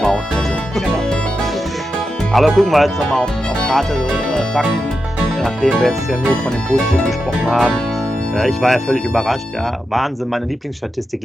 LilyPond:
<<
  \new Staff \with { instrumentName = "Fiddle" } { \time 4/4 \key a \major \tempo 4 = 222 e''2~ e''8 a'8 b'8 cis''8 | e''8 fis''8 e''8 cis''8 b'8 gis'4 a'8 | b'4 r4. a'4 b'8 | cis''8 e''8 fis''8 e''8 e''2~ |
e''2. r8 cis''8 | e''8 e''8 gis''8 a''4. b''4 | a''2. r4 | a''1~ |
a''1 | }
  \new Staff \with { instrumentName = "Resonator guitar played with a steel bar" } { \time 4/4 \key a \major r1 | r1 | r1 | r1 |
r1 | r1 | r4 cis''8. e''16 cis''4 a'4 | cis''1~ |
cis''1 | }
  \new Staff \with { instrumentName = "Mandolin" } { \time 4/4 \key a \major r4 <a e' cis'' a''>8 r4. <a e' cis'' a''>8 r8 | r4 <b e' b' gis''>8 r4. <b e' b' gis''>8 r8 | r4 <b e' b' gis''>8 r4. <b e' b' gis''>8 r8 | r4 <a e' cis'' a''>8 r4. <a e' cis'' a''>8 r8 |
r4 <a e' cis'' a''>8 r4. <a e' cis'' a''>8 r8 | r4 <a e' cis'' a''>8 r4. <a e' cis'' a''>8 r8 | r4 <a e' cis'' a''>8 r4. <a e' cis'' a''>8 r8 | <a e' cis'' a''>1~ |
<a e' cis'' a''>1 | }
  \new Staff \with { instrumentName = "Five-string banjo" } { \time 4/4 \key a \major <e cis' e'>8 e'8 a8 e'8 a'8 a8 e'8 e8 | e'8 e'8 e'8 e'8 e'8 e'8 e'8 e'8 | e'8 b8 e'8 e'8 b8 e'8 b8 e'8 | cis'4 a'8 e'8 a8 a'8 a8 a'8 |
cis'4 a'8 e'8 a8 a'8 a8 a'8 | a8 e'8 a'8 e'8 a'8 e'8 a'8 e'8 | e'8 a'8 a8 e'8 a'8 a8 e'8 a'8 | <a cis' e' a'>1~ |
<a cis' e' a'>1 | }
  \new Staff \with { instrumentName = "Steel-string acoustic guitar" } { \time 4/4 \key a \major << { r4 <e a cis' e'>4 r4 <e a cis' e'>4 | r4 <gis b e'>8 <b e'>8 r4 <gis b e'>8 <b e'>8 | r4 <gis b e'>4 r2 | r4 <e a cis' e'>4 r4 <e a cis' e'>8 <cis' e'>8 |
r4 <e a cis' e'>8 <cis' e'>8 r4 <e a cis' e'>4 | r4 <e a cis' e'>8 <cis' e'>8 r4 <e a cis' e'>4 | r4 <e a cis' e'>8 <cis' e'>8 r4 <e a cis' e'>8 <cis' e'>8 | <a, e a cis' e'>1~ |
<a, e a cis' e'>1 | } \\ { a,2 e,2 | gis2 b2 | gis2 fis,4 gis,4 | a,2 e,2 |
a,2 e,2 | a,2 e,2 | a,2 e,2 | r1 |
r1 | } >> }
  \new Staff \with { instrumentName = "Upright bass" } { \clef bass \time 4/4 \key a \major a,,4 cis,4 b,,4 a,,4 | gis,,2 e,2 | gis,,2 e,2 | a,,2 e,,2 |
a,,2 e,,2 | a,,2 e,,2 | a,,2 e,,2 | a,,1~ |
a,,1 | }
>>